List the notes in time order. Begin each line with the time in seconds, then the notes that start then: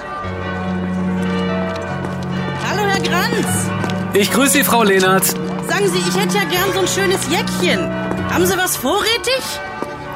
0.23 F#2 C#5
0.66 F#3
1.06 A#3
1.48 F#3 E5
1.89 C#3 F#5
2.30 F#3
2.69 A#3
3.07 F#3 G#5
3.47 G#2 F#5
3.88 F#3
4.27 B3 C#5
4.66 F#3
5.05 D#3
5.43 F#3
5.82 B3
6.19 F#3
6.56 B1 C#5
6.97 F#3
7.38 D#4
7.76 F#3 E5
8.17 F#2 F#5